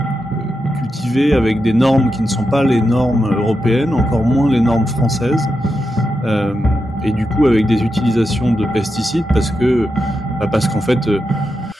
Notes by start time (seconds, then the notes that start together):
0.32 taiko mid, taiko high, high woodblock
0.49 taiko high, high woodblock
0.65 taiko mid, taiko high, high woodblock
0.99 taiko high, high woodblock
1.15 taiko high, high woodblock
1.32 taiko, taiko high, high woodblock
1.65 taiko high, high woodblock
1.81 taiko high, high woodblock
1.98 taiko low-mid, taiko high, high woodblock
2.31 taiko low-mid, taiko high, high woodblock
2.48 taiko low-mid, taiko high, high woodblock
2.65 taiko high, high woodblock
2.81 taiko low-mid
2.98 taiko, taiko high, high woodblock
3.14 taiko low-mid, taiko high, high woodblock
3.30 taiko low-mid, taiko high, high woodblock
3.64 taiko low-mid, taiko high, high woodblock
3.81 taiko high, high woodblock
3.98 taiko, taiko low-mid, taiko mid, taiko high, high woodblock
4.31 taiko low-mid, taiko mid, taiko high, high woodblock
4.48 taiko high, high woodblock
4.64 taiko low-mid, taiko mid, taiko high, high woodblock
4.81 taiko low-mid, taiko mid
4.98 taiko low-mid, taiko mid, taiko high, high woodblock
5.14 taiko high, high woodblock
5.31 taiko low-mid, taiko mid, taiko high, high woodblock
5.48 taiko low-mid, taiko mid
5.64 taiko low-mid, taiko mid, taiko high, high woodblock
5.82 high woodblock
5.97 taiko low-mid, taiko mid, taiko high, high woodblock
6.31 taiko high, high woodblock
6.47 taiko high, high woodblock
6.64 taiko, taiko low-mid, taiko high, high woodblock
6.97 taiko high, high woodblock
7.14 taiko high, high woodblock
7.30 taiko low-mid, taiko high, high woodblock
7.48 taiko low-mid
7.64 taiko low-mid, taiko high, high woodblock
7.80 taiko low-mid, taiko high, high woodblock
7.97 taiko low-mid, taiko high, high woodblock
8.30 taiko, taiko low-mid, taiko high, high woodblock
8.46 taiko high, high woodblock
8.63 taiko low-mid, taiko high, high woodblock
8.96 taiko high, high woodblock
9.13 taiko high, high woodblock
9.29 taiko, taiko mid, taiko high, high woodblock
9.63 taiko high, high woodblock
9.79 taiko high, high woodblock
9.96 taiko mid, taiko high, high woodblock
10.13 taiko mid
10.29 taiko mid, taiko high, high woodblock
10.46 taiko mid, taiko high, high woodblock
10.62 taiko mid, taiko high, high woodblock
10.96 taiko mid, taiko high, high woodblock
11.13 taiko high, high woodblock
11.29 taiko mid, taiko high, high woodblock
11.63 taiko high, high woodblock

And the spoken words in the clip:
cultivées avec des normes qui ne sont pas les normes européennes, encore moins les normes françaises, euh, et du coup avec des utilisations de pesticides parce que bah parce qu'en fait euh,